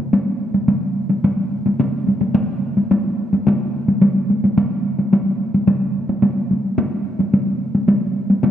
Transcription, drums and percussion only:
0, 0, Header, 1, 2, 480
1, 0, Start_track
1, 0, Tempo, 554017
1, 1556, Time_signature, 4, 2, 24, 8
1, 7370, End_track
2, 0, Start_track
2, 0, Title_t, "Taiko and cinematic ensemble drums"
2, 113, Note_on_c, 9, 48, 65
2, 200, Note_off_c, 9, 48, 0
2, 470, Note_on_c, 9, 48, 50
2, 556, Note_off_c, 9, 48, 0
2, 590, Note_on_c, 9, 48, 62
2, 676, Note_off_c, 9, 48, 0
2, 954, Note_on_c, 9, 48, 57
2, 1040, Note_off_c, 9, 48, 0
2, 1078, Note_on_c, 9, 48, 68
2, 1164, Note_off_c, 9, 48, 0
2, 1436, Note_on_c, 9, 48, 57
2, 1523, Note_off_c, 9, 48, 0
2, 1556, Note_on_c, 9, 48, 76
2, 1643, Note_off_c, 9, 48, 0
2, 1794, Note_on_c, 9, 48, 50
2, 1880, Note_off_c, 9, 48, 0
2, 1915, Note_on_c, 9, 48, 59
2, 2002, Note_off_c, 9, 48, 0
2, 2031, Note_on_c, 9, 48, 78
2, 2118, Note_off_c, 9, 48, 0
2, 2399, Note_on_c, 9, 48, 55
2, 2486, Note_off_c, 9, 48, 0
2, 2521, Note_on_c, 9, 48, 69
2, 2608, Note_off_c, 9, 48, 0
2, 2883, Note_on_c, 9, 48, 59
2, 2970, Note_off_c, 9, 48, 0
2, 3005, Note_on_c, 9, 48, 76
2, 3091, Note_off_c, 9, 48, 0
2, 3364, Note_on_c, 9, 48, 58
2, 3451, Note_off_c, 9, 48, 0
2, 3483, Note_on_c, 9, 48, 68
2, 3570, Note_off_c, 9, 48, 0
2, 3726, Note_on_c, 9, 48, 50
2, 3813, Note_off_c, 9, 48, 0
2, 3846, Note_on_c, 9, 48, 57
2, 3933, Note_off_c, 9, 48, 0
2, 3965, Note_on_c, 9, 48, 77
2, 4051, Note_off_c, 9, 48, 0
2, 4320, Note_on_c, 9, 48, 53
2, 4407, Note_off_c, 9, 48, 0
2, 4443, Note_on_c, 9, 48, 67
2, 4529, Note_off_c, 9, 48, 0
2, 4803, Note_on_c, 9, 48, 53
2, 4890, Note_off_c, 9, 48, 0
2, 4916, Note_on_c, 9, 48, 69
2, 5003, Note_off_c, 9, 48, 0
2, 5281, Note_on_c, 9, 48, 54
2, 5367, Note_off_c, 9, 48, 0
2, 5399, Note_on_c, 9, 48, 63
2, 5485, Note_off_c, 9, 48, 0
2, 5639, Note_on_c, 9, 48, 49
2, 5726, Note_off_c, 9, 48, 0
2, 5874, Note_on_c, 9, 48, 75
2, 5961, Note_off_c, 9, 48, 0
2, 6230, Note_on_c, 9, 48, 54
2, 6317, Note_off_c, 9, 48, 0
2, 6356, Note_on_c, 9, 48, 67
2, 6443, Note_off_c, 9, 48, 0
2, 6712, Note_on_c, 9, 48, 53
2, 6799, Note_off_c, 9, 48, 0
2, 6832, Note_on_c, 9, 48, 68
2, 6918, Note_off_c, 9, 48, 0
2, 7190, Note_on_c, 9, 48, 59
2, 7277, Note_off_c, 9, 48, 0
2, 7305, Note_on_c, 9, 48, 73
2, 7370, Note_off_c, 9, 48, 0
2, 7370, End_track
0, 0, End_of_file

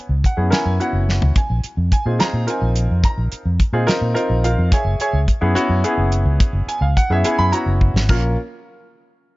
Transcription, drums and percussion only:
0, 0, Header, 1, 2, 480
1, 0, Start_track
1, 0, Key_signature, -5, "minor"
1, 0, Tempo, 560748
1, 1164, Time_signature, 6, 3, 24, 8
1, 8012, End_track
2, 0, Start_track
2, 0, Title_t, "Drums"
2, 208, Note_on_c, 9, 36, 71
2, 214, Note_on_c, 9, 42, 53
2, 294, Note_off_c, 9, 36, 0
2, 300, Note_off_c, 9, 42, 0
2, 445, Note_on_c, 9, 42, 75
2, 454, Note_on_c, 9, 38, 104
2, 531, Note_off_c, 9, 42, 0
2, 539, Note_off_c, 9, 38, 0
2, 689, Note_on_c, 9, 42, 55
2, 775, Note_off_c, 9, 42, 0
2, 934, Note_on_c, 9, 38, 60
2, 1020, Note_off_c, 9, 38, 0
2, 1045, Note_on_c, 9, 43, 78
2, 1130, Note_off_c, 9, 43, 0
2, 1161, Note_on_c, 9, 42, 77
2, 1163, Note_on_c, 9, 36, 108
2, 1247, Note_off_c, 9, 42, 0
2, 1249, Note_off_c, 9, 36, 0
2, 1400, Note_on_c, 9, 42, 58
2, 1486, Note_off_c, 9, 42, 0
2, 1642, Note_on_c, 9, 36, 75
2, 1645, Note_on_c, 9, 42, 59
2, 1728, Note_off_c, 9, 36, 0
2, 1731, Note_off_c, 9, 42, 0
2, 1881, Note_on_c, 9, 42, 80
2, 1890, Note_on_c, 9, 38, 103
2, 1967, Note_off_c, 9, 42, 0
2, 1976, Note_off_c, 9, 38, 0
2, 2120, Note_on_c, 9, 42, 64
2, 2206, Note_off_c, 9, 42, 0
2, 2359, Note_on_c, 9, 42, 64
2, 2444, Note_off_c, 9, 42, 0
2, 2598, Note_on_c, 9, 42, 85
2, 2599, Note_on_c, 9, 36, 116
2, 2684, Note_off_c, 9, 42, 0
2, 2685, Note_off_c, 9, 36, 0
2, 2839, Note_on_c, 9, 42, 65
2, 2925, Note_off_c, 9, 42, 0
2, 3079, Note_on_c, 9, 36, 75
2, 3079, Note_on_c, 9, 42, 63
2, 3165, Note_off_c, 9, 36, 0
2, 3165, Note_off_c, 9, 42, 0
2, 3322, Note_on_c, 9, 42, 85
2, 3331, Note_on_c, 9, 38, 97
2, 3408, Note_off_c, 9, 42, 0
2, 3416, Note_off_c, 9, 38, 0
2, 3564, Note_on_c, 9, 42, 61
2, 3649, Note_off_c, 9, 42, 0
2, 3803, Note_on_c, 9, 42, 63
2, 3889, Note_off_c, 9, 42, 0
2, 4040, Note_on_c, 9, 36, 110
2, 4041, Note_on_c, 9, 42, 84
2, 4125, Note_off_c, 9, 36, 0
2, 4126, Note_off_c, 9, 42, 0
2, 4279, Note_on_c, 9, 42, 63
2, 4365, Note_off_c, 9, 42, 0
2, 4520, Note_on_c, 9, 36, 74
2, 4521, Note_on_c, 9, 42, 58
2, 4606, Note_off_c, 9, 36, 0
2, 4607, Note_off_c, 9, 42, 0
2, 4762, Note_on_c, 9, 42, 74
2, 4847, Note_off_c, 9, 42, 0
2, 5000, Note_on_c, 9, 42, 61
2, 5086, Note_off_c, 9, 42, 0
2, 5238, Note_on_c, 9, 42, 57
2, 5323, Note_off_c, 9, 42, 0
2, 5480, Note_on_c, 9, 36, 113
2, 5480, Note_on_c, 9, 42, 85
2, 5566, Note_off_c, 9, 36, 0
2, 5566, Note_off_c, 9, 42, 0
2, 5724, Note_on_c, 9, 42, 59
2, 5809, Note_off_c, 9, 42, 0
2, 5965, Note_on_c, 9, 36, 77
2, 5971, Note_on_c, 9, 42, 61
2, 6051, Note_off_c, 9, 36, 0
2, 6056, Note_off_c, 9, 42, 0
2, 6201, Note_on_c, 9, 42, 81
2, 6286, Note_off_c, 9, 42, 0
2, 6444, Note_on_c, 9, 42, 62
2, 6529, Note_off_c, 9, 42, 0
2, 6687, Note_on_c, 9, 36, 66
2, 6772, Note_off_c, 9, 36, 0
2, 6816, Note_on_c, 9, 38, 84
2, 6901, Note_off_c, 9, 38, 0
2, 6923, Note_on_c, 9, 49, 88
2, 6928, Note_on_c, 9, 36, 106
2, 7008, Note_off_c, 9, 49, 0
2, 7013, Note_off_c, 9, 36, 0
2, 8012, End_track
0, 0, End_of_file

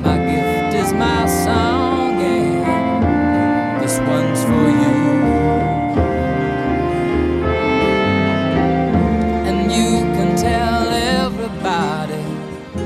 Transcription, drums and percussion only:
0, 0, Header, 1, 2, 480
1, 0, Start_track
1, 0, Key_signature, -1, "major"
1, 0, Tempo, 738007
1, 38, Time_signature, 4, 2, 24, 8
1, 4838, Tempo, 749064
1, 7277, End_track
2, 0, Start_track
2, 0, Title_t, "Frame drum"
2, 37, Note_on_c, 9, 64, 81
2, 102, Note_off_c, 9, 64, 0
2, 1005, Note_on_c, 9, 64, 47
2, 1070, Note_off_c, 9, 64, 0
2, 1246, Note_on_c, 9, 64, 47
2, 1311, Note_off_c, 9, 64, 0
2, 1728, Note_on_c, 9, 64, 48
2, 1793, Note_off_c, 9, 64, 0
2, 1963, Note_on_c, 9, 64, 73
2, 2028, Note_off_c, 9, 64, 0
2, 2924, Note_on_c, 9, 64, 47
2, 2989, Note_off_c, 9, 64, 0
2, 3163, Note_on_c, 9, 64, 49
2, 3228, Note_off_c, 9, 64, 0
2, 3645, Note_on_c, 9, 64, 50
2, 3710, Note_off_c, 9, 64, 0
2, 3881, Note_on_c, 9, 64, 74
2, 3946, Note_off_c, 9, 64, 0
2, 4839, Note_on_c, 9, 64, 46
2, 4903, Note_off_c, 9, 64, 0
2, 5074, Note_on_c, 9, 64, 45
2, 5138, Note_off_c, 9, 64, 0
2, 5556, Note_on_c, 9, 64, 45
2, 5620, Note_off_c, 9, 64, 0
2, 5796, Note_on_c, 9, 64, 74
2, 5860, Note_off_c, 9, 64, 0
2, 6758, Note_on_c, 9, 64, 47
2, 6822, Note_off_c, 9, 64, 0
2, 6999, Note_on_c, 9, 64, 44
2, 7064, Note_off_c, 9, 64, 0
2, 7277, End_track
0, 0, End_of_file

